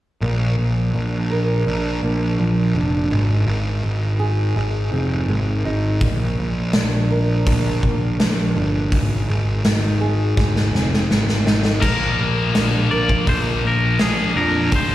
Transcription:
0.21 A#1 A#2
0.58 A#1
0.94 A#1 D4
1.31 A#4
1.66 A#1 D4
2.03 A#1 A#3
2.39 A#1 F3
2.75 F1 D4
3.10 G#1 G#2
3.47 G#1
3.83 G#1 D#4
4.20 G#4
4.56 G#1 D#4
4.92 F1 C4
5.29 G#1 G#3
5.65 G#1 D#4
6.01 A#1 A#2, kick, open hi-hat
6.39 A#1
6.73 A#1 D4, snare, open hi-hat
7.11 A#4
7.46 A#1 D4, kick, open hi-hat
7.83 A#1 A#3, kick
8.20 A#1 F3, snare, open hi-hat
8.56 G1 D4
8.92 G#1 G#2, kick, open hi-hat
9.29 G#1
9.64 G#1 D#4, snare, open hi-hat
10.01 G#4
10.37 G#1 D#4, kick, snare
10.56 snare
10.73 F1 C4, snare
10.94 snare
11.10 G#1 G#3, snare
11.29 snare
11.47 G#1 D#4, snare
11.65 snare
11.80 A#1 A#2 F3 A#3 A#4, kick, crash
12.19 A#1 A#3
12.54 A#1 D4, snare, open hi-hat
12.91 A#1 A#4 D5
13.09 kick
13.27 A#1 D4 C5, kick, open hi-hat
13.64 A#1 A#3 A#4
13.99 A#1 G#4 A#4, snare, open hi-hat
14.36 F2 D4 A#4
14.71 G#1 G#2 D#3 G#3, kick, open hi-hat
14.75 C5

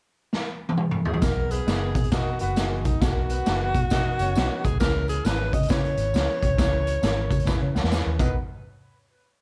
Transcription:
0.33 snare
0.69 high tom
0.77 mid tom
0.91 mid tom
1.05 G#4, floor tom
1.14 floor tom
1.22 B1 B3 D#4 F#4 A#4, kick, snare, closed hi-hat, tambourine
1.51 B3 G#4 B4, closed hi-hat, tambourine
1.67 F#1 B3 D#4 F#4 A#4, snare, closed hi-hat, tambourine
1.95 B2, kick, closed hi-hat, tambourine
2.04 closed hi-hat
2.11 B2 B3 D#4 F#4 A#4 D#5, kick, snare, closed hi-hat, tambourine
2.39 F#1 B3 F#4 B4, closed hi-hat, tambourine
2.56 G#3 B3 D#4 F#4 G#4 A#4, snare, closed hi-hat, tambourine
2.85 B1 D#4, kick, closed hi-hat, tambourine
3.01 B1 B3 D#4 F#4 A4, kick, snare, closed hi-hat, tambourine
3.08 A#4
3.30 B3 B4, closed hi-hat, tambourine
3.46 F#1 B3 D#4 F#4 G#4, snare, closed hi-hat, tambourine
3.74 B2, kick, closed hi-hat, tambourine
3.90 B2 B3 C#4 D#4 F#4 A#4 D#5, kick, snare, closed hi-hat, tambourine
3.97 D#4
4.19 F#1 C#4 C#5, closed hi-hat, tambourine
4.35 B1 B3 D#4 F#4 B4, snare, closed hi-hat, tambourine
4.64 A#1 G#4, kick, closed hi-hat, tambourine
4.72 B1
4.80 C#2 C#4 E4 G#4 A#4 B4, kick, snare, closed hi-hat, tambourine
5.08 G#4, closed hi-hat, tambourine
5.25 G#1 C#4 E4 G#4 B4, snare, closed hi-hat, tambourine
5.53 C#3 D#5, kick, closed hi-hat, tambourine
5.63 closed hi-hat
5.68 C#3 C#4 E4 G#4 B4 C#5, kick, snare, closed hi-hat, tambourine
5.85 closed hi-hat
5.97 G#1, closed hi-hat, tambourine
6.14 C#2 C#4 E4 G#4 A#4, snare, closed hi-hat, tambourine
6.21 B4
6.43 A#1, kick, closed hi-hat, tambourine
6.50 B1
6.57 C#2 C#4 E4 G#4 B4, kick, snare, closed hi-hat, tambourine
6.87 closed hi-hat, tambourine
7.02 G#1 C#4 E4 G#4 A#4, snare, closed hi-hat, tambourine
7.31 C#3, kick, closed hi-hat, tambourine
7.40 closed hi-hat
7.46 C#4 E4 G#4 B4, kick, snare, tambourine
7.62 C#3
7.75 C#2 F#5, snare, tambourine
7.84 E2, snare
7.90 C#4 D#4 G#4 B4 G#5, snare, tambourine
7.96 E4
8.06 D#2
8.19 B1 B3 D#4 F#4 A#4 B4 D#5, kick, crash, tambourine

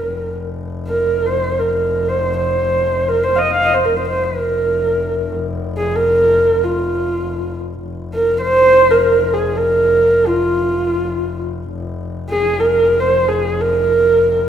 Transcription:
Already playing: A#4
0.05 F1
0.89 A#4
1.26 C5
1.59 A#4
2.09 C5
2.37 C5
3.09 A#4
3.24 C5
3.35 D#5 F5
3.52 F5
3.63 D#5
3.74 C5
3.85 A#4
3.92 F1
3.96 C5
4.08 C5
4.23 A#4
5.78 G#4
5.96 A#4
6.64 F4
7.82 F1
8.14 A#4
8.41 C5
8.91 A#4
9.34 G#4
9.56 A#4
10.27 F4
11.71 F1
12.30 G#4
12.60 A#4
13.00 C5
13.29 G#4
13.61 A#4

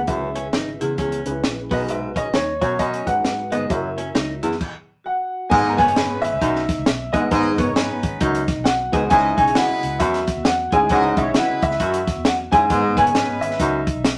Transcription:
0.07 C#2 F#2 C#3 C#4 E4 G#4 B4 E5, kick, closed hi-hat
0.35 C#4, closed hi-hat
0.53 G#1 D#4, snare, closed hi-hat
0.81 E2 C#3 E4, closed hi-hat
0.98 C#2 E2 C#4, kick, closed hi-hat
1.12 closed hi-hat
1.26 C#2 C#4 D#4 G#4 B4, closed hi-hat
1.31 E4
1.44 A#1, snare, closed hi-hat
1.71 B1 F#2 B2 B3 D#4 F#4 G#4 B4 D#5, kick, open hi-hat
1.89 G#2 E5, closed hi-hat
2.16 C#4 D#5, kick, closed hi-hat
2.34 D#2 D#4 C#5, snare, closed hi-hat
2.61 F#2 B2 F#4 C#5, kick, closed hi-hat
2.79 F#2 C#4 D#5, kick, closed hi-hat
2.94 closed hi-hat
3.06 G#2 D#4 F#4 G#4 B4 F#5, kick, closed hi-hat
3.25 G#2, snare, closed hi-hat
3.52 G1 G#2 B3 D#5, closed hi-hat
3.69 F#1 F#2 E4 F#4 G#4 C#5 E5, kick, closed hi-hat
3.75 A#4
3.98 C#4, closed hi-hat
4.15 C#2 D#4, snare, closed hi-hat
4.43 E2 F#2 E4, closed hi-hat
4.52 snare
4.61 kick, crash
5.04 F#4 F#5
5.49 G#1 G#2 G#3 B3 D#4 G#4 B4 D#5 G#5, kick, crash
5.69 A#4 A#5
5.77 F#1 B3 C#4 G#4 A#4 C#5 G#5, kick, closed hi-hat
5.88 closed hi-hat
5.96 G#3 B3 C#4 B4, snare, closed hi-hat
6.21 G#1 E4 E5, closed hi-hat
6.33 C#2
6.42 B1 F#2 D#4, kick, closed hi-hat
6.56 snare
6.69 kick, snare, closed hi-hat
6.78 C#2
6.86 B1, snare, closed hi-hat
7.12 A1 G#2 B3 D#4 G#4 B4 D#5 F#5, kick, closed hi-hat
7.31 G#1 G#2 G#3 B3 D#4 G#4 B4 D#5, kick, closed hi-hat
7.57 F#1 B3 C#4 A#4 C#5, kick, closed hi-hat
7.76 G#3 B3 C#4 D#4 B4, snare, closed hi-hat
7.90 muted fingered electric bass stroke
8.03 G#1, kick, closed hi-hat
8.21 C#2 F#2 D#4, kick, closed hi-hat
8.35 closed hi-hat
8.48 kick, snare, closed hi-hat
8.57 B1
8.64 F#4 F#5, snare, closed hi-hat
8.93 C#2 G#2 B3 D#4 G#4 B4 D#5, kick, closed hi-hat
9.10 C#2 G#2 C#3 C#4 D#4 E4 G#4 B4 C#5 D#5 E5 G#5, kick, closed hi-hat
9.36 B1 G#3 C#4 D#4 E4 G#4 C#5 G#5, kick, closed hi-hat
9.48 closed hi-hat
9.54 G#3 B3 E4 F#4 B4 F#5, snare, closed hi-hat
9.70 muted fingered electric bass stroke
9.83 C#2, closed hi-hat
9.99 E2 F#2 E4 F#4 E5, kick, closed hi-hat
10.14 snare, closed hi-hat
10.27 kick, snare, closed hi-hat
10.37 D#2
10.43 E2 F#4 F#5, snare, closed hi-hat
10.71 D2 G#2 C#4 E4 G#4 C#5 D#5 G#5, kick, closed hi-hat
10.89 C#2 G#2 C#3 C#4 D#4 F#4 G#4 B4 C#5 D#5 F#5, kick, closed hi-hat
10.97 E4
11.16 B1 G#3 C#4 D#4 E4 C#5 E5, kick, closed hi-hat
11.34 G#3 B3 E4 F#4 B4 F#5, snare, closed hi-hat
11.50 muted fingered electric bass stroke
11.60 C#2 E4 E5, kick, closed hi-hat
11.71 snare
11.80 F#2 F#4, kick, closed hi-hat
11.94 closed hi-hat
12.07 kick, snare, closed hi-hat
12.17 E2
12.25 F#4 F#5, snare, closed hi-hat
12.51 F#2 G#2 C#4 E4 G#4 C#5 E5 G#5, kick, closed hi-hat
12.70 G#1 G#2 G#3 B3 D#4 G#4 B4 D#5, kick, closed hi-hat
12.96 F#1 B3 C#4 G#4 A#4 C#5 G#5, kick, closed hi-hat
13.07 closed hi-hat
13.15 G#3 B3 C#4 B4, snare, closed hi-hat
13.29 muted fingered electric bass stroke
13.40 G#1 E4 E5, closed hi-hat
13.51 snare
13.60 C#2 F#2 D#4, kick, closed hi-hat
13.87 kick, closed hi-hat
13.95 B1
14.04 snare, closed hi-hat

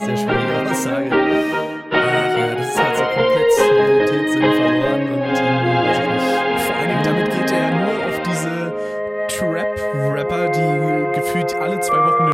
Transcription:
Already playing: G#3 G#4
0.27 D#2 D#3 C4 G4 A#4 C5
0.49 D#2 G4 A#4 D#5
0.69 D#2 G4 A#4
0.89 C#4 C#5
1.10 D#2 D#4 G4 A#4 D#5
1.30 D#2 G4 A#4 D#5
1.51 D#2 G4 A#4
1.91 D#2 D#3 F#4 A#4 D#5 F#5
2.13 D#2 A#4 D#5 F#5
2.34 D#2 A#4 F5
2.57 G#4 G#5
2.75 D#2 F#4 A#4 D#5 A#5
2.96 D#2 A#4 C5 D#5 F#5 C6
3.17 D#2 A#4 F5
3.36 A#4 A#5
3.57 G#1 G#2 G#4 C5 G#5
3.78 G#1 G#2 G#4 C5 D#5 G#5
3.99 G#1 G#2 D#4 G#4 C5 D#5
4.40 G#1 G#2 G#4 C5
4.61 G#1 G#2 G#4 C5 D#5 G#5
4.81 G#1 G#2 C#4 G#4 C5 C#5 D#5
5.21 F1 F2 C4 G#4 C5 F5 G#5
5.26 C5
5.62 F4 G#4 C5 F5 G#5
5.67 F5
5.83 D#4
5.87 D#5
5.95 C#4 C#5
6.05 C4 G#4 C5 F5 G#5
6.49 A#3 A#4
6.89 D#2 G#3 G#4 C5 D#5 G#5
7.30 C4 G#4 C5 D#5 G#5
7.73 G4 A#4 D#5 F5
7.77 A#3
8.16 C5
8.36 A#4
8.58 G#3 G#4 C5 D#5
10.25 F3 F5
11.88 A#4 D5

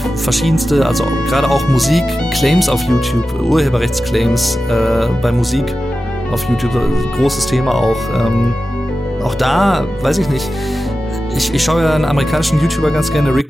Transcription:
Already playing: B4
0.04 A1 A2 C#4 E4 A4 B4
0.22 C#5
0.28 E4
0.40 B4 A5
0.53 B3
0.58 A4
0.76 E3 C#5
0.94 C#5
1.00 E4
1.12 A4
1.23 B3
1.29 C#5
1.47 E3 A4
1.64 C#5
1.72 E4
1.83 C#5 E5
1.96 B3
2.02 A4
2.19 E3 B4 E5 F#5
2.38 C#5
2.43 E4
2.55 A4
2.66 B3
2.72 A5
2.88 B1 A4 B4 C#5 F#5
3.07 D5
3.12 A4
3.23 B4 A5
3.34 B3
3.40 B4
3.57 F#2
3.74 D5
3.80 A4
3.90 B4 C#5
4.02 B3
4.08 D5
4.24 F#2 F#4 B4 D5
4.42 D5
4.47 A4
4.58 D4 D5
4.69 B3
4.76 B4
4.91 F#2 B3 F#5
5.09 D5
5.15 A4
5.25 B4
5.37 B3
5.42 A5
5.58 F#1 F#2 C#4 F#4 A4 C#5
5.75 A4
5.81 A4
5.91 E4 G4 F#5
6.03 A3
6.08 F#4
6.24 C#3 F#4
6.41 A4
6.46 A4
6.57 E4 F#4
6.68 A3
6.74 A4
6.90 C#3 F#4 A4
7.06 A4
7.12 A4
7.22 G4 A4 C#5
7.33 A3
7.39 F#4
7.54 C#3 F#4 C#5
7.72 A4
7.77 A4
7.88 E4 F#4
7.99 A3
8.04 F#5
8.21 G1 G2 G3 B3 D4 G4 B4
8.38 B4
8.44 G4
8.55 G5
8.66 B3
8.71 G4
8.89 D3 E4 A4 B4
9.04 B4
9.11 G4
9.20 G4 C#5
9.34 B3
9.38 B4
9.54 D3 D4 G4 D5
9.70 B4
9.77 G4
9.87 F#4 B4
9.99 B3
10.04 G4
10.20 D3 E4 A4 D5
10.37 B4
10.42 G4
10.52 D4 G4
10.64 B3
10.69 G5
10.86 A1 A2 E4 F#4 A4 C#5
11.01 C#5
11.09 E4
11.18 A5
11.30 B3
11.34 A4
11.51 E3 E4 B4
11.67 C#5
11.74 E4
11.83 A4
11.96 B3
12.00 B4 C#5
12.16 E3 A4 C#5
12.33 C#5
12.40 E4
12.48 C#5
12.62 B3 A4
12.81 E3 D4 E5
12.98 C#5
13.03 E4
13.13 C#4 A4 E5
13.25 B3
13.30 A5

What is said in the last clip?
verschiedenste, also gerade auch Musik, Claims auf YouTube, Urheberrechtsclaims äh, bei Musik auf YouTube, so ein großes Thema auch. Ähm, auch da, weiß ich nicht. Ich, ich schaue ja einen amerikanischen YouTuber ganz gerne, Rick